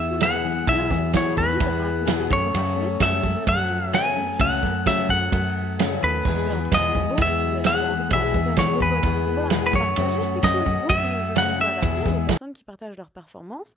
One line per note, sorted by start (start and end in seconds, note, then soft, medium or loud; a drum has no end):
0.00 0.63 E2 medium
0.00 0.21 E3 medium
0.00 0.21 B3 medium
0.00 0.21 E4 medium
0.00 0.21 G#4 medium
0.00 0.22 E5 medium
0.21 0.44 E2 medium
0.21 0.44 B2 medium
0.21 0.45 E3 medium
0.21 0.44 B3 medium
0.21 0.44 E4 medium
0.21 0.43 G#4 medium
0.21 0.68 F#5 medium
0.21 snare loud
0.21 ride bell medium
0.44 0.68 E3 soft
0.44 0.67 B3 soft
0.44 0.68 E4 medium
0.44 0.68 G#4 medium
0.67 0.89 B1 medium
0.67 0.91 E2 medium
0.67 0.91 B2 medium
0.67 0.91 E3 medium
0.67 0.91 B3 medium
0.67 0.91 E4 medium
0.67 0.89 G#4 medium
0.67 1.12 E5 loud
0.67 kick loud
0.67 ride bell medium
0.91 1.12 E2 medium
0.91 1.12 E3 soft
0.91 1.13 B3 soft
0.91 1.13 E4 soft
0.91 1.14 G#4 medium
0.91 kick medium
0.91 snare soft
1.13 1.37 E2 medium
1.13 1.37 B2 medium
1.13 1.37 E3 medium
1.13 1.35 E3 medium
1.13 1.37 B3 medium
1.13 1.37 E4 medium
1.13 1.37 G#4 medium
1.13 1.37 C#5 medium
1.13 kick medium
1.13 snare loud
1.13 ride bell medium
1.37 1.59 E2 medium
1.37 1.59 E3 soft
1.37 1.60 B3 medium
1.37 1.60 E4 medium
1.37 1.61 G#4 medium
1.37 2.27 B4 medium
1.37 kick medium
1.60 2.26 E2 loud
1.60 2.05 E3 medium
1.60 2.05 B3 medium
1.60 2.06 E4 medium
1.60 2.06 G#4 medium
1.60 kick loud
1.60 ride bell medium
2.06 2.30 E2 medium
2.06 2.30 B2 medium
2.06 2.30 E3 medium
2.06 2.30 B3 medium
2.06 2.30 E4 medium
2.06 2.30 G#4 loud
2.06 snare loud
2.06 ride bell medium
2.31 2.52 F#2 medium
2.31 2.53 F#3 soft
2.31 2.53 A3 soft
2.31 2.53 C#4 soft
2.31 2.53 A4 medium
2.31 3.03 C#5 loud
2.31 kick loud
2.53 2.77 F#2 medium
2.53 2.97 F#2 medium
2.53 2.77 C#3 medium
2.53 2.76 F#3 medium
2.53 2.76 A3 medium
2.53 2.75 C#4 medium
2.53 2.74 A4 medium
2.53 ride bell medium
2.75 2.99 F#3 soft
2.75 2.99 A3 medium
2.75 3.00 C#4 medium
2.75 2.99 A4 medium
3.00 3.23 F#2 medium
3.00 3.21 F#2 loud
3.00 3.23 C#3 medium
3.00 3.23 F#3 medium
3.00 3.23 A3 medium
3.00 3.22 C#4 medium
3.00 3.21 A4 medium
3.00 3.48 E5 medium
3.00 kick medium
3.00 snare loud
3.00 ride bell medium
3.23 3.34 F#2 medium
3.23 3.45 F#3 soft
3.23 3.45 A3 soft
3.23 3.47 C#4 medium
3.23 3.46 A4 medium
3.23 kick medium
3.46 4.36 F#2 medium
3.46 3.92 F#3 medium
3.46 3.93 A3 medium
3.46 3.92 C#4 medium
3.46 3.93 A4 medium
3.46 3.94 F#5 loud
3.46 kick loud
3.46 ride bell medium
3.92 4.16 F#2 medium
3.92 4.17 C#3 medium
3.92 4.16 F#3 medium
3.92 4.16 A3 medium
3.92 4.15 C#4 medium
3.92 4.14 A4 medium
3.92 4.41 G#5 loud
3.92 snare loud
3.92 ride bell medium
4.16 4.39 F#3 soft
4.16 4.39 A3 soft
4.16 4.39 C#4 soft
4.16 4.39 A4 medium
4.39 4.61 C#2 medium
4.39 4.63 F#2 medium
4.39 4.63 C#3 medium
4.39 4.63 F#3 medium
4.39 4.62 A3 medium
4.39 4.62 C#4 medium
4.39 4.61 A4 medium
4.39 4.87 F#5 loud
4.39 kick loud
4.39 ride bell medium
4.62 4.84 F#2 medium
4.62 4.85 F#3 soft
4.62 4.85 A3 soft
4.62 4.86 C#4 medium
4.62 4.86 A4 medium
4.62 kick medium
4.62 snare soft
4.86 5.09 F#2 medium
4.86 5.09 C#3 medium
4.86 5.07 F#3 loud
4.86 5.10 F#3 medium
4.86 5.10 A3 medium
4.86 5.09 C#4 medium
4.86 5.08 A4 medium
4.86 5.10 E5 loud
4.86 kick medium
4.86 snare loud
4.86 ride bell medium
5.09 5.31 F#2 medium
5.09 5.31 F#3 soft
5.09 5.31 A3 soft
5.09 5.33 C#4 soft
5.09 5.33 A4 medium
5.09 6.06 F#5 loud
5.09 kick medium
5.32 5.98 F#2 loud
5.32 5.79 F#3 medium
5.32 5.79 A3 medium
5.32 5.79 C#4 medium
5.32 5.79 A4 medium
5.32 kick loud
5.32 ride bell medium
5.79 6.02 F#2 medium
5.79 6.03 C#3 medium
5.79 6.03 F#3 medium
5.79 6.03 A3 medium
5.79 6.03 C#4 loud
5.79 6.01 A4 medium
5.79 snare loud
5.79 ride bell medium
6.03 6.24 D#2 medium
6.03 6.26 F#3 soft
6.03 6.27 A3 soft
6.03 6.26 C#4 soft
6.03 6.26 A4 medium
6.03 6.75 B4 medium
6.25 6.68 E2 medium
6.25 6.49 E2 medium
6.25 6.50 B2 medium
6.25 6.50 E3 medium
6.25 6.49 G#3 medium
6.25 6.48 B3 medium
6.25 6.48 G#4 medium
6.25 kick loud
6.25 crash medium
6.49 6.72 E3 soft
6.49 6.72 G#3 soft
6.49 6.72 B3 medium
6.49 6.72 G#4 medium
6.49 snare soft
6.72 6.93 E2 medium
6.72 6.96 E2 medium
6.72 6.96 B2 medium
6.72 6.96 E3 medium
6.72 6.96 G#3 medium
6.72 6.95 B3 medium
6.72 6.93 G#4 medium
6.72 7.21 D#5 medium
6.72 kick medium
6.72 snare loud
6.72 ride bell medium
6.95 7.06 E2 medium
6.95 7.17 E3 soft
6.95 7.18 G#3 soft
6.95 7.19 B3 soft
6.95 7.18 G#4 medium
6.95 kick medium
7.18 8.07 E2 medium
7.18 7.65 E3 medium
7.18 7.65 G#3 medium
7.18 7.65 B3 medium
7.18 7.65 G#4 medium
7.18 kick loud
7.18 ride bell medium
7.22 7.66 E5 medium
7.64 7.88 E2 medium
7.64 7.88 B2 medium
7.64 7.89 E3 medium
7.64 7.88 G#3 medium
7.64 7.88 B3 medium
7.64 7.87 G#4 medium
7.64 8.13 F#5 loud
7.64 snare loud
7.64 ride bell medium
7.89 8.12 E3 soft
7.89 8.12 G#3 soft
7.89 8.12 B3 soft
7.89 8.12 G#4 medium
8.11 8.32 B1 medium
8.11 8.35 E2 medium
8.11 8.35 B2 medium
8.11 8.35 E3 medium
8.11 8.35 G#3 medium
8.11 8.34 B3 medium
8.11 8.34 G#4 medium
8.11 8.56 E5 loud
8.11 kick loud
8.11 ride bell medium
8.34 8.56 E2 medium
8.34 8.56 E3 soft
8.34 8.57 G#3 soft
8.34 8.57 B3 medium
8.34 8.57 G#4 medium
8.34 kick medium
8.57 8.81 E2 medium
8.57 8.81 B2 medium
8.57 8.79 E3 loud
8.57 8.81 E3 medium
8.57 8.81 G#3 medium
8.57 8.80 B3 medium
8.57 8.81 G#4 medium
8.57 8.80 C#5 medium
8.57 kick medium
8.57 snare loud
8.57 ride bell medium
8.80 9.02 E2 medium
8.80 9.03 E3 soft
8.80 9.04 G#3 soft
8.80 9.04 B3 medium
8.80 9.05 G#4 medium
8.80 9.65 B4 medium
8.80 kick medium
9.03 9.70 E2 loud
9.03 9.50 E3 medium
9.03 9.50 G#3 medium
9.03 9.50 B3 medium
9.03 9.51 G#4 medium
9.03 kick loud
9.03 ride bell medium
9.50 9.74 E2 medium
9.50 9.74 B2 medium
9.50 9.74 E3 medium
9.50 9.74 G#3 medium
9.50 9.74 B3 medium
9.50 9.74 G#4 loud
9.50 snare loud
9.50 ride bell medium
9.66 9.74 B4 medium
9.73 9.95 F#2 medium
9.73 9.97 F#3 soft
9.73 9.97 A3 soft
9.73 9.97 C#4 soft
9.73 9.97 F#4 medium
9.73 10.46 C#5 medium
9.73 kick loud
9.96 10.20 F#2 medium
9.96 10.40 F#2 medium
9.96 10.20 C#3 medium
9.96 10.21 F#3 medium
9.96 10.20 A3 medium
9.96 10.19 C#4 medium
9.96 10.18 F#4 medium
9.96 ride bell medium
10.19 10.41 F#3 soft
10.19 10.42 A3 soft
10.19 10.42 C#4 medium
10.19 10.42 F#4 medium
10.19 snare soft
10.42 10.66 F#2 medium
10.42 10.64 F#2 loud
10.42 10.66 C#3 medium
10.42 10.66 F#3 medium
10.42 10.67 A3 medium
10.42 10.66 C#4 medium
10.42 10.65 F#4 medium
10.42 10.89 D#5 medium
10.42 kick medium
10.42 snare loud
10.42 ride bell medium
10.66 10.77 F#2 medium
10.66 10.88 F#3 soft
10.66 10.89 A3 medium
10.66 10.90 C#4 medium
10.66 10.90 F#4 medium
10.66 kick medium
10.89 11.79 F#2 loud
10.89 11.35 F#3 medium
10.89 11.35 A3 medium
10.89 11.35 C#4 medium
10.89 11.35 F#4 medium
10.89 11.38 E5 medium
10.89 kick loud
10.89 ride bell medium
11.35 11.59 F#2 medium
11.35 11.59 C#3 medium
11.35 11.59 F#3 medium
11.35 11.58 A3 medium
11.35 11.58 C#4 medium
11.35 11.57 F#4 medium
11.35 11.61 F#5 medium
11.35 snare loud
11.35 ride bell medium
11.58 11.81 F#3 soft
11.58 11.82 A3 soft
11.58 11.82 C#4 soft
11.58 11.82 F#4 medium
11.58 12.38 E5 medium
11.81 12.05 E2 medium
11.81 12.04 E2 medium
11.81 12.05 B2 medium
11.81 12.05 E3 medium
11.81 12.06 G#3 medium
11.81 12.05 B3 medium
11.81 12.04 G#4 medium
11.81 kick loud
11.81 ride bell medium
12.05 12.27 E2 medium
12.05 12.29 E3 soft
12.05 12.29 G#3 soft
12.05 12.29 B3 medium
12.05 12.29 G#4 medium
12.05 kick medium
12.05 snare soft
12.29 12.38 E2 medium
12.29 12.38 B2 medium
12.29 12.38 E3 medium
12.29 12.38 G#3 medium
12.29 12.38 B3 medium
12.29 12.38 G#4 medium
12.29 kick medium
12.29 snare loud
12.29 ride bell medium